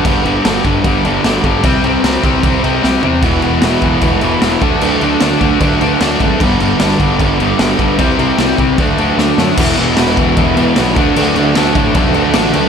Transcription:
<<
  \new Staff \with { instrumentName = "Distorted electric guitar" } { \clef bass \time 4/4 \key d \lydian \tempo 4 = 151 r1 | r1 | <e gis b e'>2~ <e gis b e'>8 <e gis b e'>8 <e gis b e'>8 <d fis a d'>8~ | <d fis a d'>2 <d fis a d'>8 <d fis a d'>4 r8 |
<g, d g b d'>2~ <g, d g b d'>8 <g, d g b d'>8 <g, d g b d'>4 | <c g c' e'>2 <d fis a d'>2 | <e gis b e'>2~ <e gis b e'>8 <e gis b e'>8 <e gis b e'>8 <d fis a d'>8~ | <d fis a d'>2 <d fis a d'>8 <d fis a d'>4 r8 | }
  \new Staff \with { instrumentName = "Distorted electric guitar" } { \clef bass \time 4/4 \key d \lydian <g, d g>8 <g, d g>8 <g, d g>8 <g, d g>8 <g, d g>8 <g, d g>8 <g, d g>8 <g, d g>8 | <c g c'>8 <c g c'>8 <c g c'>8 <c g c'>8 <c g c'>8 <c g c'>8 <c g c'>8 <c g c'>8 | <e, b, e>8 <e, b, e>8 <e, b, e>8 <e, b, e>8 <e, b, e>8 <e, b, e>8 <e, b, e>8 <d a d'>8 | <d a d'>8 <d a d'>8 <d a d'>8 <d a d'>8 <d a d'>8 <d a d'>8 <d a d'>8 <d a d'>8 |
<g, d g>8 <g, d g>8 <g, d g>8 <g, d g>8 <g, d g>8 <g, d g>8 <g, d g>8 <g, d g>8 | <c g c'>8 <c g c'>8 <c g c'>8 <c g c'>8 <d a d'>8 <d a d'>8 <d a d'>8 <d a d'>8 | <e, b, e>8 <e, b, e>8 <e, b, e>8 <e, b, e>8 <e, b, e>8 <e, b, e>8 <e, b, e>8 <d a d'>8 | <d a d'>8 <d a d'>8 <d a d'>8 <d a d'>8 <d a d'>8 <d a d'>8 <d a d'>8 <d a d'>8 | }
  \new Staff \with { instrumentName = "Distorted electric guitar" } { \clef bass \time 4/4 \key d \lydian <g, d g>8 <g, d g>8 <g, d g>8 <g, d g>8 <g, d g>8 <g, d g>8 <g, d g>8 <g, d g>8 | <c g c'>8 <c g c'>8 <c g c'>8 <c g c'>8 <c g c'>8 <c g c'>8 <c g c'>8 <c g c'>8 | <e, b, e>8 <e, b, e>8 <e, b, e>8 <e, b, e>8 <e, b, e>8 <e, b, e>8 <e, b, e>8 <d a d'>8 | <d a d'>8 <d a d'>8 <d a d'>8 <d a d'>8 <d a d'>8 <d a d'>8 <d a d'>8 <d a d'>8 |
<g, d g>8 <g, d g>8 <g, d g>8 <g, d g>8 <g, d g>8 <g, d g>8 <g, d g>8 <g, d g>8 | <c g c'>8 <c g c'>8 <c g c'>8 <c g c'>8 <d a d'>8 <d a d'>8 <d a d'>8 <d a d'>8 | <e, b, e>8 <e, b, e>8 <e, b, e>8 <e, b, e>8 <e, b, e>8 <e, b, e>8 <e, b, e>8 <d a d'>8 | <d a d'>8 <d a d'>8 <d a d'>8 <d a d'>8 <d a d'>8 <d a d'>8 <d a d'>8 <d a d'>8 | }
  \new Staff \with { instrumentName = "Picked electric bass" } { \clef bass \time 4/4 \key d \lydian g,,8 g,,8 g,,8 g,,8 g,,8 g,,8 g,,8 g,,8 | c,8 c,8 c,8 c,8 c,8 c,8 c,8 e,8 | e,,8 e,,8 e,,8 e,,8 e,,8 e,,8 e,,8 d,8 | d,8 d,8 d,8 d,8 d,8 d,8 d,8 gis,,8 |
g,,8 g,,8 g,,8 g,,8 g,,8 g,,8 g,,8 g,,8 | c,8 c,8 c,8 c,8 d,8 d,8 d,8 fis,8 | e,,8 e,,8 e,,4 e,,8 e,8 b,,8 d,8 | d,8 d,8 d,8 a,8 b,,8 d,8 a,,8 d,8 | }
  \new DrumStaff \with { instrumentName = "Drums" } \drummode { \time 4/4 <cymc bd>8 cymc8 <cymc sn>8 <cymc bd>8 <cymc bd>8 cymc8 <cymc sn>8 <cymc bd>8 | <cymc bd>8 cymc8 <cymc sn>8 <cymc bd>8 <cymc bd>8 cymc8 sn8 tomfh8 | <cymc bd>8 cymc8 <cymc sn>8 <cymc bd>8 <cymc bd>8 cymc8 <cymc sn>8 <cymc bd>8 | cymc8 cymc8 <cymc sn>8 <cymc bd>8 <cymc bd>8 cymc8 <cymc sn>8 <cymc bd>8 |
<cymc bd>8 cymc8 <cymc sn>8 <cymc bd>8 <cymc bd>8 cymc8 <cymc sn>8 <cymc bd>8 | <cymc bd>8 cymc8 <cymc sn>8 <cymc bd>8 <cymc bd>8 cymc8 sn8 sn8 | <cymc bd>8 cymc8 <cymc sn>8 <cymc bd>8 <cymc bd>8 cymc8 <cymc sn>8 <cymc bd>8 | cymc8 cymc8 <cymc sn>8 <cymc bd>8 <cymc bd>8 cymc8 <cymc sn>8 cymc8 | }
>>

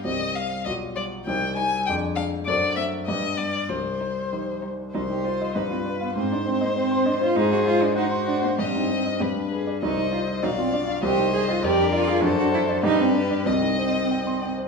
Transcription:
<<
  \new Staff \with { instrumentName = "Violin" } { \time 2/4 \key c \minor \tempo 4 = 98 ees''8 f''8 ees''8 d''8 | g''8 aes''8 g''8 f''8 | d''8 e''8 ees''8 d''8 | c''4. r8 |
c''4 b'4 | c''4 c''4 | c''4 c''4 | ees''4 b'8 r8 |
c''4 f''4 | ees''4 d''4 | c''4 b'4 | ees''4. r8 | }
  \new Staff \with { instrumentName = "Grand piano" } { \time 2/4 \key c \minor <c, c' g' c''>4 <b,, f' g' d''>4 | <c, ees' g' c''>4 <f, d' aes' d''>4 | <fis, d' a' c''>4 <g, d' g' b'>4 | c,4 <ees' g' c''>4 |
c,16 ees'16 c''16 ees''16 g,16 f'16 b'16 f''16 | aes,16 ees'16 c''16 ees''16 c''16 c'''16 ees''16 c''16 | aes,16 ees'16 c''16 ees''16 ges''16 c'''16 ges''16 c''16 | g,16 ees'16 c''16 ees''16 g,16 d'16 b'16 d''16 |
c,16 ees'16 c''16 ees''16 b,,16 f'16 d''16 f''16 | c,16 ees'16 c''16 ees''16 f,16 d'16 d''16 aes'16 | fis,16 d'16 c''16 d''16 g,16 d'16 b'16 d''16 | c,16 ees'16 c''16 ees''16 g''16 c'''16 g''16 c''16 | }
  \new Staff \with { instrumentName = "Violin" } { \time 2/4 \key c \minor r8 c'8 r8 f'8 | r8 ees'8 r8 d'8 | r8 c'8 r8 b8 | r8 ees'8 r8 ees'8 |
c''4 b'4 | c''2 | aes'4 ges'4 | g'4 g'8 aes'8 |
ees''4 d''4 | c''4 bes'4 | a'4 g'4 | ees''4. r8 | }
  \new Staff \with { instrumentName = "Cello" } { \time 2/4 \key c \minor r8 g8 r8 g8 | r8 g8 r8 aes8 | r8 a8 r8 g8 | r8 g8 f8 g8 |
ees'16 g'16 f'8 ees'16 c'16 d'16 b16 | c'16 d'16 c'16 bes16 c'8 d'16 f'16 | ees'16 ges'16 f'16 d'16 ees'8 d'16 bes16 | c'4 r4 |
ees'8 f'8 ees'16 c'16 d'8 | g'8 aes'16 f'16 g'8 f'8 | d'16 fis'16 e'8 ees'16 c'16 d'8 | c'4. r8 | }
>>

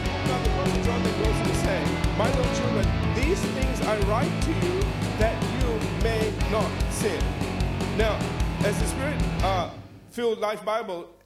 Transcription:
<<
  \new Staff \with { instrumentName = "Lead electric guitar" } { \time 4/4 \key a \major \tempo 4 = 151 <fis' fis''>2 <e' e''>2 | <d' d''>4. <cis' cis''>4. r4 | r1 | r1 |
r1 | r1 | r1 | }
  \new Staff \with { instrumentName = "Distorted electric guitar" } { \clef bass \time 4/4 \key a \major <fis, cis fis>4. <fis, cis fis>4. <fis, cis fis>4 | <e, b, e>4. <e, b, e>8 <a, e a>4. <a, e a>8 | <a, e a>4. <a, e a>2 <e, b, e>8~ | <e, b, e>4 <e, b, e>2~ <e, b, e>8 r8 |
<fis, cis fis>4. <fis, cis fis>2~ <fis, cis fis>8 | <e, b, e>4. <e, b, e>2 <a, e a>8 | r1 | }
  \new Staff \with { instrumentName = "Overdriven electric guitar" } { \clef bass \time 4/4 \key a \major <fis, cis fis>2~ <fis, cis fis>8 <fis, cis fis>8 <fis, cis fis>4 | <e, b, e>2 <a, e a>2 | <a, e a>2.~ <a, e a>8 <e, b, e>8~ | <e, b, e>2.~ <e, b, e>8 r8 |
<fis, cis fis>1 | <e, b, e>2.~ <e, b, e>8 <a, e a>8 | r1 | }
  \new Staff \with { instrumentName = "Overdriven electric guitar" } { \clef bass \time 4/4 \key a \major <fis, cis fis>1 | <e, b, e>2 <a, e a>2 | r1 | r1 |
r1 | r1 | r1 | }
  \new Staff \with { instrumentName = "Picked electric bass" } { \clef bass \time 4/4 \key a \major fis,,8 fis,,8 fis,,8 fis,,8 fis,,8 fis,,8 fis,,8 fis,,8 | e,,8 e,,8 gis,,4 a,,8 a,,8 a,,8 a,,8 | a,,8 a,,8 a,,4 a,,8 a,,8 a,,8 gis,,8 | gis,,8 gis,,8 gis,,8 gis,,8 gis,8 gis,,8 gis,,8 gis,,8 |
fis,,8 fis,,8 fis,,4 fis,,8 fis,,8 fis,,8 fis,,8 | e,,8 e,,8 e,,8 e,,8 e,8 e,,8 e,,8 a,,8 | r1 | }
  \new DrumStaff \with { instrumentName = "Drums" } \drummode { \time 4/4 <cymc bd>8 sn8 <cymc bd>8 sn16 bd16 <cymc bd>8 sn8 <cymc bd>8 sn16 bd16 | <cymc bd>8 sn8 <cymc bd>8 sn16 bd16 <bd sn>8 tommh8 <bd toml>8 tomfh8 | <hho bd>8 sn8 <hho bd>8 sn8 <hho bd>8 sn8 <hho bd>8 sn8 | <hho bd>8 sn8 <hho bd>8 sn8 <hho bd>8 sn8 <hho bd>8 sn8 |
<hho bd>8 sn8 <hho bd>8 sn8 <hho bd>8 sn8 <hho bd>8 sn8 | <hho bd>8 sn8 <hho bd>8 sn8 <bd sn>4 <bd sn>8 <cymc bd>8 | r4 r4 r4 r4 | }
>>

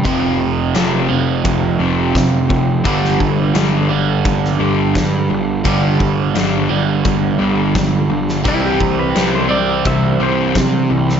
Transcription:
<<
  \new Staff \with { instrumentName = "Electric slide guitar" } { \time 4/4 \key f \lydian \tempo 4 = 86 g''4 r2. | r1 | r1 | e'16 g'8 b'8 c''16 d''8 e''8 c''8 r4 | }
  \new Staff \with { instrumentName = "Overdriven electric guitar" } { \clef bass \time 4/4 \key f \lydian <f, c f>4. <f, c f>2~ <f, c f>8 | <g, d g>4. <g, d g>2~ <g, d g>8 | <g, d g>4. <g, d g>2~ <g, d g>8 | <c g c'>4. <c g c'>2~ <c g c'>8 | }
  \new Staff \with { instrumentName = "Overdriven electric guitar" } { \clef bass \time 4/4 \key f \lydian <f, c f>8 <f, c>8 <f, c f>8 <f, c>8 <f, c>8 <f, c f>8 <f, c>8 <f, c>8 | <g, d g>8 <g, d>8 <g, d g>8 <g, d>8 <g, d>8 <g, d g>8 <g, d>8 <g, d>8 | <g, d g>8 <g, d>8 <g, d g>8 <g, d>8 <g, d>8 <g, d g>8 <g, d>8 <g, d>8 | <c e g>8 <c e>8 <c e g>8 <c e>8 <c e>8 <c e g>8 <c e>8 <c e>8 | }
  \new Staff \with { instrumentName = "Picked electric bass" } { \clef bass \time 4/4 \key f \lydian f,,4 f,,8 f,,8 f,,8 f,,8 f,,8 f,,8 | g,,8 g,,8 g,,4 g,,8 g,,8 g,8 g,,8 | g,,4 g,,8 g,,8 g,,8 g,,8 g,,8 g,,8 | c,8 c,8 c,4 c,8 c,8 c8 c,8 | }
  \new DrumStaff \with { instrumentName = "Drums" } \drummode { \time 4/4 <hh bd>4 <hh sn>4 <hh bd>4 <hh bd sn>8 bd8 | <hh bd>16 sn16 bd8 <hh sn>4 <hh bd>16 sn8. <hh bd sn>4 | <hh bd>8 bd8 <hh sn>4 <hh bd>4 <hh bd sn>8. sn16 | <hh bd>8 bd8 <hh sn>4 <hh bd>4 <hh bd sn>8. sn16 | }
>>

